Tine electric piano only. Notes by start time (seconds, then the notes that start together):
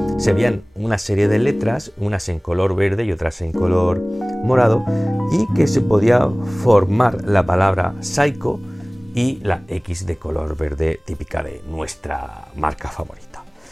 Already playing: G#3 C#4 D#4 F#4 A#4 G#5
0.25 G#3 C#4 D#4 F#4 A#4
1.23 G#3 C#4 D#4 F#4 A#4
3.54 G#3 C#4 D#4 F#4 A#4
3.88 C#5
4.21 F#5
4.53 A2 G3 C4 D4 E4 B4
4.74 G#5
4.86 A2 G3 C4 D4 E4 B4 E5
5.07 G5
5.20 B5
5.48 G#2 F#3 B3
5.53 C#4 D#4
5.57 A#4